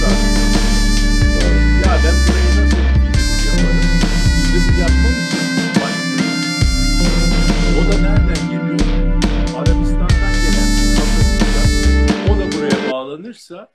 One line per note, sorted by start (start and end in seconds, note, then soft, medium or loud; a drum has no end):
0.00 1.42 D1 loud
0.00 12.92 D4 medium
0.00 1.43 D5 loud
0.06 3.10 G3 medium
0.06 closed hi-hat medium
0.10 3.12 A3 medium
0.10 3.14 D4 loud
0.10 snare medium
0.36 snare soft
0.53 snare loud
0.53 open hi-hat medium
0.97 closed hi-hat medium
1.22 kick medium
1.40 1.79 A1 medium
1.40 1.87 B4 medium
1.40 closed hi-hat medium
1.84 3.10 C2 medium
1.84 2.90 D5 loud
1.84 snare medium
1.84 closed hi-hat medium
2.27 snare loud
2.27 closed hi-hat medium
2.52 closed hi-hat soft
2.71 snare loud
2.71 closed hi-hat medium
2.95 kick medium
3.14 4.85 D1 medium
3.14 6.58 C4 medium
3.14 12.92 D4 medium
3.14 3.55 C5 loud
3.14 kick loud
3.14 closed hi-hat medium
3.39 closed hi-hat soft
3.53 6.99 F3 medium
3.53 7.01 C4 medium
3.58 7.03 E3 medium
3.58 4.90 B4 loud
3.58 closed hi-hat medium
3.82 closed hi-hat soft
4.01 snare loud
4.01 closed hi-hat medium
4.26 kick loud
4.45 closed hi-hat medium
4.69 kick loud
4.88 5.10 C2 loud
4.88 5.75 C5 loud
4.88 closed hi-hat medium
5.31 snare soft
5.31 closed hi-hat medium
5.57 snare soft
5.74 6.21 D5 loud
5.74 snare loud
5.74 closed hi-hat loud
6.18 8.80 F5 loud
6.18 snare soft
6.18 closed hi-hat medium
6.43 closed hi-hat soft
6.61 8.32 D1 loud
6.61 10.06 B4 medium
6.61 kick loud
6.61 closed hi-hat medium
7.00 10.05 F3 medium
7.04 10.09 E3 loud
7.04 10.07 C4 medium
7.04 snare medium
7.04 closed hi-hat medium
7.31 snare soft
7.48 snare loud
7.48 open hi-hat medium
7.92 closed hi-hat medium
8.17 kick medium
8.35 closed hi-hat loud
8.79 9.18 D1 medium
8.79 snare medium
8.79 closed hi-hat medium
9.22 9.44 F1 medium
9.22 snare loud
9.22 closed hi-hat medium
9.47 closed hi-hat soft
9.66 10.05 D1 loud
9.66 kick loud
9.66 closed hi-hat medium
10.09 11.80 D1 loud
10.09 12.92 G4 medium
10.09 12.92 A4 medium
10.09 11.36 A4 loud
10.09 kick loud
10.09 closed hi-hat medium
10.34 closed hi-hat soft
10.49 12.92 G3 medium
10.49 closed hi-hat medium
10.53 12.92 A3 medium
10.57 12.92 D4 medium
10.77 closed hi-hat soft
10.96 snare loud
10.96 closed hi-hat medium
11.21 kick loud
11.40 12.23 A4 loud
11.40 snare loud
11.40 closed hi-hat medium
11.65 kick medium
11.83 12.06 C2 loud
11.83 closed hi-hat medium
12.08 snare medium
12.08 closed hi-hat medium
12.27 kick medium
12.52 closed hi-hat medium
12.70 12.92 C5 loud
12.70 snare loud
12.70 closed hi-hat medium